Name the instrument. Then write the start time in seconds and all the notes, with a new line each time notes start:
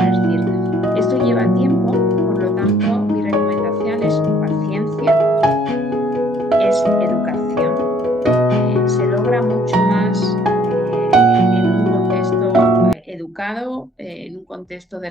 felt piano
Already playing: A#2 F#5
0.00 F#3
0.24 E4
0.47 F#4
0.72 E4
0.83 D#5
0.98 F#4
1.20 A#2 C#5
1.45 F#3
1.70 E4
1.93 F#4 A#4
2.18 E4
2.40 F#4
2.62 G#2
2.86 G#3
3.09 D#4
3.33 G#4 C#5
3.58 A#4
3.80 G#4
4.02 D#3 D#5
4.27 G#3
4.50 D#4
4.75 G#4
4.99 A#4
5.07 E5
5.20 G#4
5.43 C#3 G#5
5.68 B3
5.92 G#4
6.15 B4
6.40 G#4
6.52 E5
6.64 B4
6.85 G#3 D#5
7.09 B3
7.34 G#4
7.57 B4 C#5
7.79 G#4
8.04 B4
8.25 B2 D#5
8.52 G#3
8.76 F#4
8.99 G#4
9.25 B4
9.50 G#4
9.73 F#3 A#5
9.98 G#3
10.22 F#4
10.46 G#4 G#5
10.71 B4
10.93 G#4
11.13 A#2 F#5
11.38 F#3
11.64 E4
11.86 F#4
12.10 C#5
12.32 F#4
12.55 A#2 E5 F#5 C#6
12.62 E6
12.80 F#3